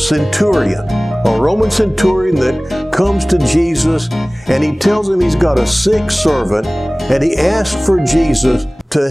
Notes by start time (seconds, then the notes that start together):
Already playing: A#4 C5
0.16 G1 F3 C4 D#4 G#4 C5
0.39 D#5
0.48 G#1 F5
0.53 F3 C4 D#4 G#4 G5
0.87 A#1 F3 G#3 C#4 F4 A#4 F5
1.11 D#5
1.25 F3 G#3 C#4 F4 A#4
1.47 C#5
1.59 F1 F3 G#3 C#4 F4 A#4 C5
1.98 F3 G#3 C#4 F4 A#4
2.32 F1 F3 C4 C5
2.36 D#4 G#4
2.58 C#5
2.70 F3 C4 D#4 G#4 D#5
3.04 C2 F3 C4 D#4 G#4
3.08 F5
3.40 F3 C4 D#4 G#4 C5
3.76 A#1 F3 G#3 C#4 F4 A#4
4.11 F3 G#3 C#4 F4 A#4
4.46 F1 F3 G#3 C#4 F4 A#4
4.83 F3 G#3 C#4 F4 A#4
5.20 A#1 F3 G#3 C#4 F4 A#4
5.56 F3 G#3 C#4 F4 A#4
5.92 F1 F3 G#3 C#4 F4 A#4
6.17 D#5
6.28 F3 G#3 C#4 F4 A#4 G5
6.63 F1 F3 C4 D#4 G#4 F5
6.77 D5
6.89 D#5
6.99 F3 C4 D#4 G#4
7.35 C2 F3 C4 D#4 G#4 C5
7.71 F3 C4 D#4 G#4
7.76 G5
7.98 F5
8.07 F1 F3 C4 D#4 G#4
8.44 F3 C4 D#4 G#4